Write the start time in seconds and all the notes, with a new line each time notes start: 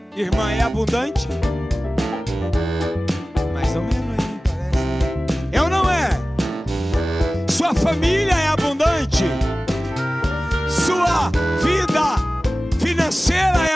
0.32 C2 C3 C4 E4 G4 E5, kick, closed hi-hat
0.60 kick, closed hi-hat
0.74 D2
0.87 snare, closed hi-hat
1.02 G4 E5
1.15 C2 A#4 G5, kick, closed hi-hat
1.29 E2 G4 E5, snare
1.42 D2 A#3 D4 G4 D5, kick, closed hi-hat
1.70 C2 F4 D5, kick, closed hi-hat
1.84 G4 E5
1.98 A2 A4 F5, snare, closed hi-hat
2.12 A#4 G5
2.27 A#1 G2, closed hi-hat
2.40 F2 F4 D5
2.53 E2 B3 E4 G#4 D5, kick, closed hi-hat
2.79 B3 E4 G#4 D5, closed hi-hat
2.95 F#2
3.08 snare, closed hi-hat
3.35 D2 B3 E4 G#4 D5 F#5, kick, closed hi-hat
3.50 E2
3.61 A1 B3 E4 A4 E5 G5, kick, closed hi-hat
3.68 C4
3.91 G1, kick, closed hi-hat
4.18 A5, snare, closed hi-hat
4.46 F1, kick, closed hi-hat
4.61 C#2
4.72 C2 C3 C4 E4 G4 E5, kick, closed hi-hat
5.00 C4 E4 G4 E5, kick, closed hi-hat
5.16 D2
5.28 C2, snare, closed hi-hat
5.55 E2 C4 E4 G4 E5, kick, closed hi-hat
5.82 D2 A#3 D4 G4 D5, kick, closed hi-hat
6.11 C2, kick, closed hi-hat
6.39 A2, snare, closed hi-hat
6.66 A#1 G2, open hi-hat
6.80 F2
6.92 E2 B3 E4 G#4 D5, kick, closed hi-hat
7.20 B3 E4 G#4 E5, kick, closed hi-hat
7.34 F#2
7.48 snare, closed hi-hat
7.74 D2 B3 E4 G#4 D5, kick, closed hi-hat
7.90 E2, snare
8.01 A1 C4 E4 A4 E5, kick, closed hi-hat
8.31 G1, kick, closed hi-hat
8.58 C4 E4 A4, snare, closed hi-hat
8.85 F1 C4 E4 A4, kick, closed hi-hat
9.00 C#2
9.12 C2 C3 C4 E4 G4 D#5, kick, closed hi-hat
9.21 E5
9.41 A1 D4 F4 A4, kick, closed hi-hat
9.67 G1 C4 E4 G4 E5, snare, closed hi-hat
9.84 snare
9.91 A4
9.96 C3 A#4, closed hi-hat
10.22 D2 A#3 D4 G4 A#4 C#5, kick, closed hi-hat
10.31 D5
10.51 D2 D4 G4 A#4, kick, closed hi-hat
10.78 A2, snare, closed hi-hat
11.06 A#1 G2 C5, closed hi-hat
11.21 F2
11.33 E2 G#3 D4 E4 B4, kick, closed hi-hat
11.61 C#2 G#4, closed hi-hat
11.88 G#3 D4 E4 B4, snare, closed hi-hat
12.03 muted picked electric bass stroke, snare
12.17 B1, kick, closed hi-hat
12.44 A1 A3 C4 E4 C5, kick, closed hi-hat
12.72 E2, kick, closed hi-hat
12.86 snare
12.99 snare, closed hi-hat
13.27 E2, kick, closed hi-hat
13.41 C#2
13.54 C2 C3 G3 C4 E4 G4 C5, kick, closed hi-hat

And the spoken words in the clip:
irmã, é abundante? Mais ou menos aí, parece, né? É ou não é? Sua família é abundante? Sua vida financeira é